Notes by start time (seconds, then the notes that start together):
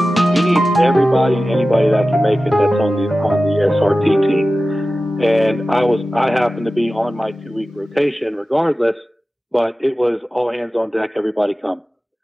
Already playing: F3 G#3 C4 D6
0.16 F3 D#5 D#6, snare, closed hi-hat
0.26 closed hi-hat
0.36 snare, closed hi-hat
0.42 closed hi-hat
0.49 closed hi-hat
0.56 G#3 C6, closed hi-hat
0.65 closed hi-hat
0.75 F3 G#5, closed hi-hat
0.95 C3 G4
1.14 G3 A#4
1.54 D#3 C5
1.73 C3 D5
1.93 D#5
2.12 D#3 F5
2.32 C3
2.52 G#2 G#4
2.71 G#3 C5
3.10 D#3 D5
3.30 G#2 D#5
3.69 D#3 C5
3.89 G#2 G#4
4.02 D#3 G3
4.08 C4 G4
4.15 D4